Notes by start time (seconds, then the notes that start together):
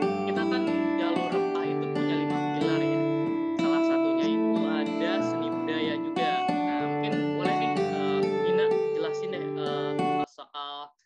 0.02 G2 G4
0.36 E4
0.67 D4, muted steel-string acoustic guitar stroke
1.02 B3
1.16 F#4
1.32 G4
1.64 D3
1.95 D4, muted steel-string acoustic guitar stroke
2.30 F#4
2.61 D3 E4
2.94 D4
3.26 muted steel-string acoustic guitar stroke
3.59 E4
4.23 A3
4.55 D4, muted steel-string acoustic guitar stroke
4.86 E4
5.19 B2
5.52 D4
5.84 muted steel-string acoustic guitar stroke
6.16 F#4
6.48 D4
6.80 D3
7.11 D4, muted steel-string acoustic guitar stroke
7.45 F#4
7.75 G2 G4
8.08 D4
8.23 A4
8.40 muted steel-string acoustic guitar stroke
8.71 G4
9.34 D3
9.66 D4, muted steel-string acoustic guitar stroke
9.99 F#4